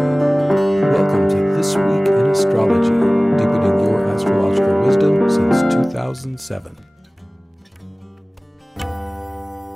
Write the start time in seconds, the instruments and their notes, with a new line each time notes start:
Already playing: upright piano D3 F3 C4
0.21 upright piano D4
0.50 upright piano G2
0.82 upright piano D3
1.14 upright piano G2
1.75 upright piano G2
2.06 upright piano G3
2.39 upright piano G2
2.69 upright piano A#3
3.01 upright piano G2
3.32 upright piano D3
3.64 upright piano G2
4.26 upright piano G2
4.57 upright piano G3
4.88 upright piano G2
5.21 upright piano A#3
5.51 upright piano D3 F3 A3 C4, muted trumpet F5